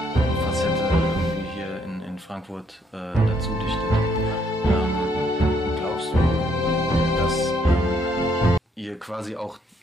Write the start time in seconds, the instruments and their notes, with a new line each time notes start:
Already playing: trombone section D3 A3, violin section A4 F#5
0.14 double bass section E1, timpani E2, cello section E2, trombone section E3 G3, viola section E3, french horn section C4 G4, trumpet section C5, violin section C5 G5, taiko
0.66 double bass section E1, cello section E2, viola section C4
0.91 double bass section E1, cello section E2, viola section E3, taiko
1.16 double bass section E1, cello section E2, viola section G3
3.15 double bass section A1, cello section A2, trombone section E3 A3, viola section E3, french horn section C4 A4, violin section A4 A5, trumpet section C5, taiko, impact
3.66 double bass section A1, cello section A2, viola section C4
3.90 double bass section A1, cello section A2, viola section E3, taiko
4.16 double bass section A1, cello section A2, viola section A3
4.64 cello section D2, double bass section D2, trombone section D3, viola section F#3, french horn section D4 F#4, trumpet section A4, violin section F#5, taiko
5.15 cello section D2, double bass section D2, viola section D4
5.40 cello section D2, double bass section D2, viola section F#3, taiko
5.65 cello section D2, double bass section D2, viola section A3
6.15 double bass section E1, cello section E2, timpani E2, viola section E3, trombone section E3 G3, french horn section C4 G4, violin section C5 G5, trumpet section C5, taiko
6.66 double bass section E1, cello section E2, viola section C4
6.91 double bass section E1, cello section E2, viola section E3, taiko
7.15 double bass section E1, cello section E2, viola section G3
7.65 double bass section F1, cello section F2, viola section F3, trombone section F3 A3, french horn section F4, violin section A4 F5, taiko
8.17 double bass section F1, cello section F2, viola section C4
8.41 double bass section F1, cello section F2, viola section F3, taiko low-mid